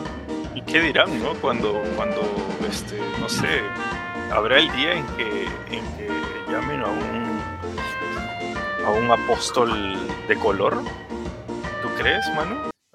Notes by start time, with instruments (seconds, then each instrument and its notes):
Already playing: alto saxophone D#5
0.05 upright bass D2, kick, cross-stick
0.28 upright bass C2, honky-tonk piano A#3 D#4 G4 A#4, clean electric guitar D#4 G4 A#4, closed hi-hat
0.44 upright bass A#1, kick
0.67 honky-tonk piano A#3 D#4 G4 A#4, clean electric guitar D#4 G4 A#4, closed hi-hat
0.82 upright bass A1, kick, cross-stick
1.05 upright bass C2, honky-tonk piano A#3 D#4 G4 A#4, clean electric guitar D#4 G4 A#4, closed hi-hat
1.21 upright bass F2, alto saxophone A4, kick, snare
1.33 snare
1.44 honky-tonk piano A3 C4 F4 A4, clean electric guitar C4 F4 A4
1.48 alto saxophone A#4, snare
1.60 upright bass D#2, kick, snare
1.74 alto saxophone C5
1.82 upright bass D2, honky-tonk piano A3 C4 F4 A4, clean electric guitar C4 F4 A4, snare
1.91 snare
1.98 upright bass C2, alto saxophone D5, muted clean electric guitar stroke, kick
2.10 snare
2.20 honky-tonk piano A3 C4 F4 A4, clean electric guitar C4 F4 A4, snare
2.25 alto saxophone D#5
2.36 upright bass D#2, muted clean electric guitar stroke, kick, snare
2.48 snare
2.58 upright bass D2, honky-tonk piano A3 C4 F4 A4, clean electric guitar C4 F4 A4, snare
2.68 snare
2.75 upright bass A#1, kick, crash
2.98 honky-tonk piano A#3 D4 F4 A#4, clean electric guitar D4 F4 A#4, trumpet A#4, open hi-hat
3.14 upright bass C2, kick, cross-stick, hi-hat pedal
3.36 upright bass D2, honky-tonk piano A#3 D4 F4 A#4, clean electric guitar D4 F4 A#4, trumpet G4, open hi-hat
3.52 upright bass A#1, trumpet F4, kick, hi-hat pedal
3.75 honky-tonk piano A#3 D4 F4 A#4, clean electric guitar D4 F4 A#4, trumpet G4, open hi-hat
3.91 upright bass A1, trumpet F4, kick, cross-stick, hi-hat pedal
4.14 upright bass F1, honky-tonk piano A#3 D4 F4 A#4, clean electric guitar D4 F4 A#4, open hi-hat
4.30 upright bass A#1, trumpet D#4, kick, hi-hat pedal
4.53 honky-tonk piano A#3 D4 F4 A#4, clean electric guitar D4 F4 A#4, trumpet F4, open hi-hat
4.69 upright bass C2, trumpet G4, kick, cross-stick, hi-hat pedal
4.92 upright bass D2, honky-tonk piano A#3 D4 F4 A#4, clean electric guitar D4 F4 A#4, trumpet A4, open hi-hat
5.07 upright bass C2, trumpet A#4, muted clean electric guitar stroke, kick, hi-hat pedal
5.20 cross-stick
5.31 honky-tonk piano A#3 D4 F4 A#4, clean electric guitar D4 F4 A#4, open hi-hat
5.46 upright bass A#1, muted clean electric guitar stroke, kick, cross-stick, hi-hat pedal
5.69 honky-tonk piano A#3 D4 F4 A#4, clean electric guitar D4 F4 A#4, open hi-hat
5.78 cross-stick
5.85 upright bass D#2, kick, hi-hat pedal
6.07 honky-tonk piano A#3 D#4 G4 A#4, clean electric guitar D#4 G4 A#4, trumpet A#4, open hi-hat
6.23 upright bass C2, kick, cross-stick, hi-hat pedal
6.46 upright bass A#1, honky-tonk piano A#3 D#4 G4 A#4, clean electric guitar D#4 G4 A#4, trumpet A4, open hi-hat
6.62 upright bass D2, kick, hi-hat pedal
6.85 honky-tonk piano A#3 D#4 G4 A#4, clean electric guitar D#4 G4 A#4, trumpet G4, open hi-hat
7.01 upright bass D#2, trumpet A4, kick, cross-stick, hi-hat pedal
7.23 honky-tonk piano A#3 D#4 G4 A#4, clean electric guitar D#4 G4 A#4, open hi-hat
7.39 upright bass F1, kick, hi-hat pedal
7.62 honky-tonk piano A3 C4 F4 A4, clean electric guitar C4 F4 A4, open hi-hat
7.78 upright bass A1, trumpet C5, kick, cross-stick, hi-hat pedal
8.00 upright bass A#1, honky-tonk piano A3 C4 F4 A4, clean electric guitar C4 F4 A4, open hi-hat
8.17 upright bass A1, trumpet F5, muted clean electric guitar stroke, kick, hi-hat pedal
8.29 cross-stick
8.39 honky-tonk piano A3 C4 F4 A4, clean electric guitar C4 F4 A4, open hi-hat
8.55 upright bass C2, trumpet D5, kick, cross-stick, hi-hat pedal
8.78 upright bass F1, honky-tonk piano A3 C4 F4 A4, clean electric guitar C4 F4 A4, open hi-hat
8.94 upright bass A#1, trumpet C5, kick, hi-hat pedal
9.16 honky-tonk piano A#3 D4 F4 A#4, clean electric guitar D4 F4 A#4, open hi-hat
9.33 upright bass C2, trumpet A#4, kick, cross-stick, hi-hat pedal
9.55 upright bass D2, honky-tonk piano A#3 D4 F4 A#4, clean electric guitar D4 F4 A#4, open hi-hat
9.71 upright bass D#2, trumpet A4, kick, hi-hat pedal
9.94 upright bass C2, honky-tonk piano A#3 D4 F4 A#4, clean electric guitar D4 F4 A#4, trumpet A#4, open hi-hat
10.09 upright bass A#1, kick, cross-stick, hi-hat pedal
10.32 upright bass F1, honky-tonk piano A#3 D4 F4 A#4, clean electric guitar D4 F4 A#4, open hi-hat
10.41 cross-stick
10.48 upright bass A#1, kick, hi-hat pedal
10.71 honky-tonk piano A#3 D4 F4 A#4, clean electric guitar D4 F4 A#4, open hi-hat
10.86 upright bass C2, kick, cross-stick, hi-hat pedal
11.09 upright bass D2, honky-tonk piano A#3 D4 F4 A#4, clean electric guitar D4 F4 A#4, open hi-hat
11.25 upright bass A#1, muted clean electric guitar stroke, kick, hi-hat pedal
11.48 honky-tonk piano A#3 D4 F4 A#4, clean electric guitar D4 F4 A#4, open hi-hat
11.63 upright bass A1, trumpet D5, muted clean electric guitar stroke, kick, cross-stick, hi-hat pedal
11.86 upright bass A#1, honky-tonk piano A#3 D4 F4 A#4, clean electric guitar D4 F4 A#4, open hi-hat
12.02 upright bass D#2, trumpet G5, kick, hi-hat pedal
12.24 honky-tonk piano A#3 D#4 G4 A#4, clean electric guitar D#4 G4 A#4, open hi-hat
12.40 upright bass D2, trumpet D#5, kick, cross-stick, hi-hat pedal
12.63 upright bass C2, honky-tonk piano A#3 D#4 G4 A#4, clean electric guitar D#4 G4 A#4, open hi-hat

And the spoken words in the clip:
¿Y qué dirán, no? Cuando, cuando, este, no sé, habrá el día en que, en que llamen a un, a un apóstol de color. ¿Tú crees, mano?